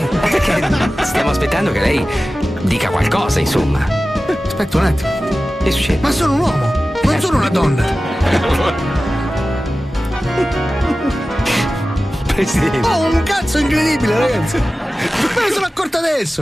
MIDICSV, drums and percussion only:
0, 0, Header, 1, 2, 480
1, 0, Start_track
1, 0, Tempo, 289157
1, 1632, Time_signature, 4, 2, 24, 8
1, 24419, End_track
2, 0, Start_track
2, 0, Title_t, "Drums"
2, 190, Note_on_c, 9, 38, 76
2, 190, Note_on_c, 9, 44, 55
2, 190, Note_on_c, 9, 51, 72
2, 356, Note_off_c, 9, 38, 0
2, 356, Note_off_c, 9, 44, 0
2, 356, Note_off_c, 9, 51, 0
2, 481, Note_on_c, 9, 51, 54
2, 647, Note_off_c, 9, 51, 0
2, 675, Note_on_c, 9, 51, 65
2, 841, Note_off_c, 9, 51, 0
2, 1157, Note_on_c, 9, 38, 75
2, 1157, Note_on_c, 9, 44, 56
2, 1157, Note_on_c, 9, 51, 74
2, 1323, Note_off_c, 9, 38, 0
2, 1323, Note_off_c, 9, 44, 0
2, 1323, Note_off_c, 9, 51, 0
2, 1638, Note_on_c, 9, 51, 67
2, 1792, Note_on_c, 9, 38, 28
2, 1804, Note_off_c, 9, 51, 0
2, 1952, Note_off_c, 9, 38, 0
2, 1952, Note_on_c, 9, 38, 52
2, 2106, Note_off_c, 9, 38, 0
2, 2106, Note_on_c, 9, 38, 76
2, 2106, Note_on_c, 9, 44, 54
2, 2106, Note_on_c, 9, 51, 79
2, 2272, Note_off_c, 9, 38, 0
2, 2272, Note_off_c, 9, 44, 0
2, 2272, Note_off_c, 9, 51, 0
2, 2407, Note_on_c, 9, 51, 53
2, 2573, Note_off_c, 9, 51, 0
2, 2601, Note_on_c, 9, 51, 73
2, 2767, Note_off_c, 9, 51, 0
2, 3065, Note_on_c, 9, 38, 73
2, 3065, Note_on_c, 9, 44, 52
2, 3065, Note_on_c, 9, 51, 72
2, 3231, Note_off_c, 9, 38, 0
2, 3231, Note_off_c, 9, 44, 0
2, 3231, Note_off_c, 9, 51, 0
2, 3359, Note_on_c, 9, 51, 51
2, 3525, Note_off_c, 9, 51, 0
2, 3541, Note_on_c, 9, 51, 69
2, 3707, Note_off_c, 9, 51, 0
2, 4021, Note_on_c, 9, 38, 80
2, 4021, Note_on_c, 9, 44, 54
2, 4021, Note_on_c, 9, 51, 82
2, 4187, Note_off_c, 9, 38, 0
2, 4187, Note_off_c, 9, 44, 0
2, 4187, Note_off_c, 9, 51, 0
2, 4317, Note_on_c, 9, 51, 51
2, 4483, Note_off_c, 9, 51, 0
2, 4502, Note_on_c, 9, 51, 74
2, 4668, Note_off_c, 9, 51, 0
2, 4982, Note_on_c, 9, 44, 62
2, 5148, Note_off_c, 9, 44, 0
2, 5267, Note_on_c, 9, 38, 75
2, 5433, Note_off_c, 9, 38, 0
2, 5456, Note_on_c, 9, 36, 82
2, 5456, Note_on_c, 9, 49, 94
2, 5622, Note_off_c, 9, 36, 0
2, 5622, Note_off_c, 9, 49, 0
2, 5933, Note_on_c, 9, 38, 81
2, 5933, Note_on_c, 9, 44, 59
2, 5933, Note_on_c, 9, 51, 80
2, 6099, Note_off_c, 9, 38, 0
2, 6099, Note_off_c, 9, 44, 0
2, 6099, Note_off_c, 9, 51, 0
2, 6226, Note_on_c, 9, 51, 57
2, 6392, Note_off_c, 9, 51, 0
2, 6420, Note_on_c, 9, 51, 70
2, 6586, Note_off_c, 9, 51, 0
2, 6892, Note_on_c, 9, 38, 79
2, 6892, Note_on_c, 9, 44, 60
2, 6892, Note_on_c, 9, 51, 76
2, 7058, Note_off_c, 9, 38, 0
2, 7058, Note_off_c, 9, 44, 0
2, 7058, Note_off_c, 9, 51, 0
2, 7190, Note_on_c, 9, 51, 49
2, 7356, Note_off_c, 9, 51, 0
2, 7389, Note_on_c, 9, 51, 75
2, 7555, Note_off_c, 9, 51, 0
2, 7869, Note_on_c, 9, 38, 83
2, 7869, Note_on_c, 9, 44, 65
2, 7869, Note_on_c, 9, 51, 83
2, 8035, Note_off_c, 9, 38, 0
2, 8035, Note_off_c, 9, 44, 0
2, 8035, Note_off_c, 9, 51, 0
2, 8343, Note_on_c, 9, 51, 77
2, 8509, Note_off_c, 9, 51, 0
2, 8819, Note_on_c, 9, 38, 81
2, 8819, Note_on_c, 9, 44, 66
2, 8819, Note_on_c, 9, 51, 81
2, 8985, Note_off_c, 9, 38, 0
2, 8985, Note_off_c, 9, 44, 0
2, 8985, Note_off_c, 9, 51, 0
2, 9107, Note_on_c, 9, 51, 53
2, 9273, Note_off_c, 9, 51, 0
2, 9304, Note_on_c, 9, 51, 74
2, 9470, Note_off_c, 9, 51, 0
2, 9474, Note_on_c, 9, 38, 32
2, 9622, Note_off_c, 9, 38, 0
2, 9622, Note_on_c, 9, 38, 53
2, 9781, Note_off_c, 9, 38, 0
2, 9781, Note_on_c, 9, 38, 80
2, 9781, Note_on_c, 9, 44, 57
2, 9781, Note_on_c, 9, 51, 79
2, 9947, Note_off_c, 9, 38, 0
2, 9947, Note_off_c, 9, 44, 0
2, 9947, Note_off_c, 9, 51, 0
2, 10066, Note_on_c, 9, 38, 65
2, 10066, Note_on_c, 9, 51, 57
2, 10232, Note_off_c, 9, 38, 0
2, 10232, Note_off_c, 9, 51, 0
2, 10248, Note_on_c, 9, 51, 73
2, 10414, Note_off_c, 9, 51, 0
2, 10727, Note_on_c, 9, 38, 86
2, 10727, Note_on_c, 9, 44, 55
2, 10727, Note_on_c, 9, 51, 79
2, 10893, Note_off_c, 9, 38, 0
2, 10893, Note_off_c, 9, 44, 0
2, 10893, Note_off_c, 9, 51, 0
2, 11022, Note_on_c, 9, 51, 56
2, 11188, Note_off_c, 9, 51, 0
2, 11199, Note_on_c, 9, 51, 72
2, 11365, Note_off_c, 9, 51, 0
2, 11688, Note_on_c, 9, 38, 87
2, 11688, Note_on_c, 9, 44, 71
2, 11688, Note_on_c, 9, 51, 85
2, 11854, Note_off_c, 9, 38, 0
2, 11854, Note_off_c, 9, 44, 0
2, 11854, Note_off_c, 9, 51, 0
2, 11982, Note_on_c, 9, 51, 57
2, 12148, Note_off_c, 9, 51, 0
2, 12178, Note_on_c, 9, 47, 63
2, 12344, Note_off_c, 9, 47, 0
2, 12474, Note_on_c, 9, 48, 85
2, 12640, Note_off_c, 9, 48, 0
2, 12657, Note_on_c, 9, 38, 62
2, 12657, Note_on_c, 9, 44, 65
2, 12823, Note_off_c, 9, 38, 0
2, 12823, Note_off_c, 9, 44, 0
2, 12939, Note_on_c, 9, 36, 81
2, 12942, Note_on_c, 9, 49, 92
2, 13105, Note_off_c, 9, 36, 0
2, 13108, Note_off_c, 9, 49, 0
2, 13617, Note_on_c, 9, 44, 64
2, 13617, Note_on_c, 9, 51, 78
2, 13783, Note_off_c, 9, 44, 0
2, 13783, Note_off_c, 9, 51, 0
2, 13907, Note_on_c, 9, 38, 54
2, 13907, Note_on_c, 9, 51, 56
2, 14073, Note_off_c, 9, 38, 0
2, 14073, Note_off_c, 9, 51, 0
2, 14102, Note_on_c, 9, 51, 75
2, 14268, Note_off_c, 9, 51, 0
2, 14393, Note_on_c, 9, 51, 54
2, 14559, Note_off_c, 9, 51, 0
2, 14579, Note_on_c, 9, 44, 57
2, 14579, Note_on_c, 9, 51, 77
2, 14745, Note_off_c, 9, 44, 0
2, 14745, Note_off_c, 9, 51, 0
2, 14866, Note_on_c, 9, 36, 96
2, 14868, Note_on_c, 9, 49, 83
2, 15032, Note_off_c, 9, 36, 0
2, 15034, Note_off_c, 9, 49, 0
2, 15552, Note_on_c, 9, 44, 66
2, 15552, Note_on_c, 9, 51, 86
2, 15718, Note_off_c, 9, 44, 0
2, 15718, Note_off_c, 9, 51, 0
2, 16029, Note_on_c, 9, 51, 70
2, 16195, Note_off_c, 9, 51, 0
2, 16507, Note_on_c, 9, 44, 58
2, 16507, Note_on_c, 9, 51, 79
2, 16673, Note_off_c, 9, 44, 0
2, 16673, Note_off_c, 9, 51, 0
2, 16795, Note_on_c, 9, 51, 56
2, 16961, Note_off_c, 9, 51, 0
2, 16985, Note_on_c, 9, 51, 74
2, 17151, Note_off_c, 9, 51, 0
2, 17453, Note_on_c, 9, 44, 56
2, 17453, Note_on_c, 9, 51, 89
2, 17619, Note_off_c, 9, 44, 0
2, 17619, Note_off_c, 9, 51, 0
2, 17742, Note_on_c, 9, 51, 56
2, 17908, Note_off_c, 9, 51, 0
2, 17943, Note_on_c, 9, 51, 78
2, 18109, Note_off_c, 9, 51, 0
2, 18427, Note_on_c, 9, 44, 68
2, 18427, Note_on_c, 9, 51, 78
2, 18587, Note_on_c, 9, 38, 33
2, 18593, Note_off_c, 9, 44, 0
2, 18593, Note_off_c, 9, 51, 0
2, 18751, Note_off_c, 9, 38, 0
2, 18751, Note_on_c, 9, 38, 54
2, 18906, Note_on_c, 9, 51, 74
2, 18917, Note_off_c, 9, 38, 0
2, 19072, Note_off_c, 9, 51, 0
2, 19193, Note_on_c, 9, 38, 95
2, 19193, Note_on_c, 9, 51, 79
2, 19359, Note_off_c, 9, 38, 0
2, 19359, Note_off_c, 9, 51, 0
2, 19383, Note_on_c, 9, 44, 57
2, 19549, Note_off_c, 9, 44, 0
2, 19868, Note_on_c, 9, 51, 73
2, 20034, Note_off_c, 9, 51, 0
2, 20147, Note_on_c, 9, 36, 66
2, 20313, Note_off_c, 9, 36, 0
2, 20329, Note_on_c, 9, 44, 61
2, 20495, Note_off_c, 9, 44, 0
2, 20612, Note_on_c, 9, 38, 75
2, 20778, Note_off_c, 9, 38, 0
2, 20812, Note_on_c, 9, 49, 93
2, 20817, Note_on_c, 9, 36, 85
2, 20978, Note_off_c, 9, 49, 0
2, 20983, Note_off_c, 9, 36, 0
2, 21296, Note_on_c, 9, 44, 61
2, 21296, Note_on_c, 9, 51, 84
2, 21462, Note_off_c, 9, 44, 0
2, 21462, Note_off_c, 9, 51, 0
2, 21590, Note_on_c, 9, 51, 54
2, 21756, Note_off_c, 9, 51, 0
2, 21770, Note_on_c, 9, 51, 73
2, 21936, Note_off_c, 9, 51, 0
2, 22260, Note_on_c, 9, 44, 59
2, 22260, Note_on_c, 9, 51, 76
2, 22426, Note_off_c, 9, 44, 0
2, 22426, Note_off_c, 9, 51, 0
2, 22554, Note_on_c, 9, 51, 51
2, 22720, Note_off_c, 9, 51, 0
2, 22745, Note_on_c, 9, 51, 66
2, 22911, Note_off_c, 9, 51, 0
2, 23237, Note_on_c, 9, 44, 69
2, 23237, Note_on_c, 9, 51, 79
2, 23403, Note_off_c, 9, 44, 0
2, 23403, Note_off_c, 9, 51, 0
2, 23528, Note_on_c, 9, 51, 55
2, 23694, Note_off_c, 9, 51, 0
2, 23721, Note_on_c, 9, 51, 83
2, 23887, Note_off_c, 9, 51, 0
2, 24192, Note_on_c, 9, 44, 57
2, 24192, Note_on_c, 9, 51, 78
2, 24358, Note_off_c, 9, 44, 0
2, 24358, Note_off_c, 9, 51, 0
2, 24419, End_track
0, 0, End_of_file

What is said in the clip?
Perché stiamo aspettando che lei dica qualcosa, insomma. Aspetta un attimo. Che succede? Ma sono un uomo, non sono una donna. Presidente. Oh, un cazzo incredibile, ragazzi. Me ne sono accorto adesso.